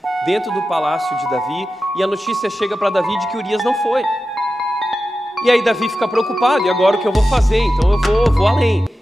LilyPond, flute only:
\new Staff \with { instrumentName = "Flute" } { \time 4/4 \key fis \minor \tempo 4 = 135 fis''4 gis''8 fis''2~ fis''8 | r2 r8 a''8 eis''8 fis''8 | gis''4 a''8 gis''2~ gis''8 | r1 |
r1 | }